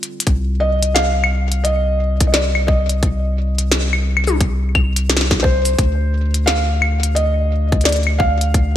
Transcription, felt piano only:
0.60 D#5
0.95 F5
1.64 D#5
2.27 D#5
2.32 D5
2.67 D#5
5.43 C5
6.46 F5
7.15 D#5
7.84 D5
8.19 F5

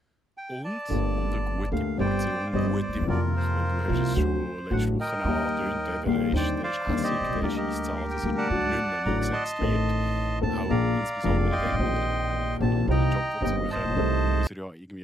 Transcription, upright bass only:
0.90 G1
1.72 D2
1.99 G1
2.53 G1
2.88 D2
2.95 D#2
3.01 E2
3.08 F2
3.90 C2
4.16 D2
4.71 A1
5.24 D#2
6.06 A#1
6.32 D#2
6.87 D#2
7.21 B1
7.27 C2
7.35 C#2
7.41 D2
8.23 D2
8.50 D2
9.05 A1
9.61 A1
10.43 D#2
10.70 A#1
11.24 F1
11.58 G1
11.65 G#1
11.72 A1
11.79 A#1
12.60 A#1
12.87 C2
13.41 G1
13.76 A1
13.83 A#1
13.90 B1
13.97 C2

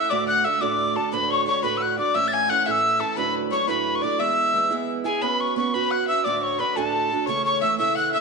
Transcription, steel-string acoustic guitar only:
Already playing: A3 C#4
0.10 D2 A2 D3 A3 D4 F#4
0.44 D3 A3 D4 F#4
0.61 D2 A2 D3 A3 D4 F#4
0.95 D3 A3 D4 F#4
1.12 D2 A2 D3 A3 D4 F#4
1.46 D3 A3 D4 F#4
1.63 D2 A2 D3 A3 D4 F#4
1.97 D3 A3 D4 F#4
2.14 A2 E3 A3 C#4 E4
2.48 E3 A3 C#4 E4
2.65 A2 E3 A3 C#4 E4
2.99 A3 C#4 E4
3.16 D2 A2 F#3 A3 D4 E4
3.51 F#3 A3 D4 E4
3.68 D2 A2 F#3 A3 D4 E4
4.02 F#3 A3 D4 E4
4.18 E3 G#3 B3 E4
4.53 E3 G#3 B3 E4
4.70 E3 G#3 B3 E4
5.04 G#3 B3 E4
5.21 B3 C#4 F#4 B4
5.56 B3 C#4 F#4 B4
5.74 B3 C#4 F#4 B4
6.08 C#4 F#4 B4
6.25 D2 A2 D3 A3 D4 F#4
6.59 D3 A3 D4 F#4
6.76 D2 A2 D3 A3 D4 F#4
7.11 D3 A3 D4 F#4
7.27 C#3 E3 A3 C#4 E4
7.62 E3 A3 C#4 E4
7.79 C#3 E3 A3 C#4 E4
8.13 A3 C#4 E4

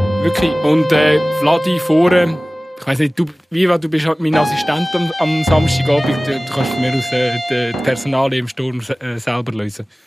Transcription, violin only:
Already playing: C5
4.33 G#5
4.56 G#5
4.63 G5
5.12 G5
5.19 F5
5.98 D#5
6.32 F5

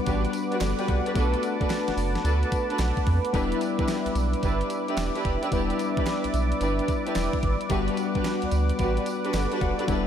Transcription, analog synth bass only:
0.07 A1
0.61 G1
0.89 C2
1.15 B1
1.61 F#1
1.88 F#1
1.97 F#1
2.25 D2
2.79 B1
3.07 F2
3.34 E1
3.79 B1
4.06 B1
4.15 B1
4.43 G1
4.97 E1
5.25 F1
5.52 E1
5.97 B1
6.25 B1
6.34 B1
6.61 G1
7.16 E1
7.43 G#1
7.70 G1
8.15 D2
8.43 D2
8.52 D2
8.79 A1
9.34 G1
9.61 F1
9.88 E1

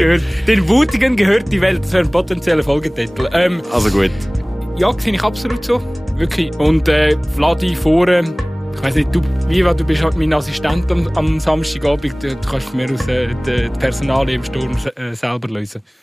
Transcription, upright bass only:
Already playing: C2
1.17 G1
1.46 C2
1.75 G1
2.04 A#1
3.19 F1
3.77 F1
4.35 A#1
5.79 F1
6.08 F1
6.24 A#1
6.66 C2
7.81 G1
8.39 G1
8.96 C2
10.40 G1
10.69 C2
10.99 G1
11.27 A#1
12.42 F1
13.00 F1
13.58 A#1

